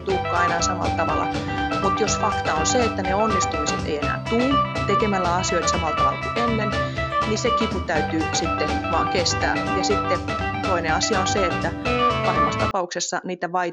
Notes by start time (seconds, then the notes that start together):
Already playing: E4 G4
0.08 G1 G3 B4 G5, kick, cross-stick, shekere
0.25 E5
0.33 G4 B4, closed hi-hat, shekere
0.48 G5, cross-stick, high conga
0.57 G2 D4 E5, kick, shekere
0.81 E4, cross-stick, closed hi-hat, low conga, shekere
0.86 G2 G5
0.99 E5
1.07 G1 D3 G4 B4, kick, shekere
1.23 G5
1.31 B4, cross-stick, closed hi-hat, high conga, shekere
1.36 G1
1.46 G4, low conga, shekere
1.56 B4 G5, muted nylon-string guitar stroke, kick, shekere
1.71 B1 E5, cross-stick
1.81 G4, closed hi-hat, high conga, low conga, shekere
1.94 G5, shekere
2.04 G1 G3 B4 E5, kick, cross-stick, shekere
2.20 G4
2.30 B4 G5, closed hi-hat, shekere
2.43 E5, cross-stick, high conga, shekere
2.54 G2 D4 G4, kick, shekere
2.70 G5, high conga
2.79 G2 E5, cross-stick, closed hi-hat, low conga, shekere
3.04 G1 D3 B4 G5, kick, shekere
3.20 E5
3.27 G1 G4 B4, cross-stick, closed hi-hat, high conga, shekere
3.41 G5, low conga, shekere
3.53 D4 B4 E5, kick, shekere
3.67 B1 G4, cross-stick, high conga
3.76 closed hi-hat, high conga, low conga, shekere
4.02 C2 C3 C5 E5, kick, cross-stick, shekere
4.26 E4, closed hi-hat, shekere
4.39 G4 E5, cross-stick, high conga
4.51 C3 G3 D5, kick, shekere
4.65 E4
4.75 C3 E4 E5, cross-stick, closed hi-hat, low conga, shekere
4.89 D5
4.99 C2 C3 E4 C5, kick, shekere
5.14 E5
5.24 C2 G4, cross-stick, closed hi-hat, high conga, shekere
5.37 E4, low conga, shekere
5.48 G3 A4 E5, kick, shekere
5.62 E2 D5, cross-stick
5.72 E4, closed hi-hat, high conga, low conga, shekere
5.87 E5, shekere
5.97 C2 C3 C5 D5, kick, cross-stick, shekere
6.12 E4
6.22 E5, muted nylon-string guitar stroke, closed hi-hat, shekere
6.36 D5, cross-stick, high conga
6.46 C3 G3 E4, kick, shekere
6.61 E5
6.71 E4 D5, cross-stick, closed hi-hat, low conga, shekere
6.75 C3
6.95 C2 C3 A4 E5, kick, shekere
7.10 C5 D5
7.19 E4, cross-stick, closed hi-hat, high conga, shekere
7.24 C2
7.33 G4, muted clean electric guitar stroke, shekere
7.45 G3 A4 D5, kick, shekere
7.60 E2 E4, cross-stick
7.70 closed hi-hat, high conga, low conga, shekere
7.85 shekere
7.94 G1 G3 B4 G5, kick, cross-stick, shekere
8.10 muted clean electric guitar stroke
8.18 G4 B4, closed hi-hat, shekere
8.33 G5, cross-stick, high conga
8.41 G2 D4, kick, shekere
8.45 E5
8.58 G4
8.66 G2 E4 G5, cross-stick, closed hi-hat, low conga, shekere
8.84 E5
8.91 G1 D3 G4 B4, kick, shekere
9.07 G5
9.15 G1 B4, cross-stick, closed hi-hat, high conga, shekere
9.29 G4, low conga, shekere
9.39 D4 A4 G5, kick, shekere
9.54 B1 B4 E5, cross-stick
9.65 G4, closed hi-hat, high conga, low conga, shekere
9.78 G5, shekere
9.90 G1 G3 B4 E5, kick, cross-stick, shekere
10.04 G4
10.14 muted nylon-string guitar stroke, closed hi-hat, shekere
10.28 E5, cross-stick, high conga
10.39 G2 D4 G4, kick, shekere
10.54 G5, high conga
10.63 G2 E4 E5, cross-stick, closed hi-hat, low conga, shekere
10.77 shekere
10.87 G1 G5, muted nylon-string guitar stroke, kick, shekere
11.03 E5
11.13 G1 G4 B4, cross-stick, closed hi-hat, high conga, shekere
11.25 G5, low conga, shekere
11.36 D4 B4 E5, kick, shekere
11.50 B1 G4, cross-stick, high conga
11.60 closed hi-hat, high conga, low conga, shekere
11.85 C2 C3 B3 E5, kick, cross-stick, shekere
11.99 D5
12.09 C3 A3 E4, closed hi-hat, shekere
12.13 G4
12.24 E5, cross-stick
12.33 D5, kick, shekere
12.37 G3
12.47 A1 E4, high conga
12.58 E4 E5, cross-stick, closed hi-hat, low conga, shekere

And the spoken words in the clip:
tulekaan enää samalla tavalla, mutta jos fakta on se, että ne onnistumiset ei enää tuu tekemällä asioita samalla tavalla kuin ennen, niin se kipu täytyy sitten vaan kestää. Ja sitten toinen asia on se, että pahimmassa tapauksessa niitä